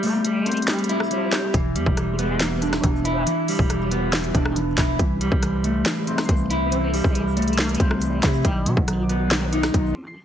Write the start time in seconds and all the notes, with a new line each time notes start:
Already playing: G3 E4 G4
0.03 A3, open hi-hat
0.25 G3, closed hi-hat
0.46 C4, closed hi-hat
0.52 closed hi-hat
0.57 closed hi-hat
0.62 closed hi-hat
0.68 G3, snare, clap, closed hi-hat
0.73 closed hi-hat
0.79 closed hi-hat
0.84 closed hi-hat
0.89 E4, closed hi-hat
1.00 cross-stick
1.11 G3, closed hi-hat
1.32 G4, snare, clap, closed hi-hat
1.54 E1 E3, kick, closed hi-hat
1.76 E2 G3, closed hi-hat
1.86 E1, kick
1.97 E3, cross-stick, closed hi-hat
2.19 B3, closed hi-hat
2.40 E3, snare, clap, closed hi-hat
2.62 D4, closed hi-hat
2.73 cross-stick, snare
2.84 E1 E3, kick, closed hi-hat
3.05 E4, closed hi-hat
3.27 E3, closed hi-hat
3.48 G3, open hi-hat
3.59 E1, kick
3.70 E3, cross-stick, closed hi-hat
3.91 B3, closed hi-hat
4.13 E3, snare, clap, closed hi-hat
4.24 closed hi-hat
4.35 E1 D4, kick, closed hi-hat
4.45 cross-stick
4.56 E3, closed hi-hat
4.78 E1 E4, kick, snare, clap, closed hi-hat
4.99 C2 E3, kick, closed hi-hat
5.21 G3, closed hi-hat
5.32 C2, kick
5.42 E3, cross-stick, closed hi-hat
5.64 A3, closed hi-hat
5.86 E3, snare, clap, closed hi-hat
6.07 C4, closed hi-hat
6.18 cross-stick, snare
6.29 C2 E3, kick, closed hi-hat
6.50 E4, closed hi-hat
6.72 E3, closed hi-hat
6.94 G3, open hi-hat
7.04 C2, kick
7.15 E3, closed hi-hat
7.37 A3, closed hi-hat
7.42 closed hi-hat
7.48 closed hi-hat
7.53 closed hi-hat
7.58 E3, snare, clap, closed hi-hat
7.64 closed hi-hat
7.69 closed hi-hat
7.75 closed hi-hat
7.80 C2 C4, kick, closed hi-hat
7.91 cross-stick
8.02 E3, closed hi-hat
8.23 C3 E4, kick, snare, clap, closed hi-hat
8.45 B1 D#3, kick, closed hi-hat
8.66 B2 F#3, closed hi-hat
8.77 B1, kick
8.88 D#3, cross-stick, closed hi-hat
9.09 B3, closed hi-hat
9.31 D#3, snare, clap, closed hi-hat
9.52 D#4, closed hi-hat
9.63 cross-stick, snare
9.74 B1 D#3, kick, closed hi-hat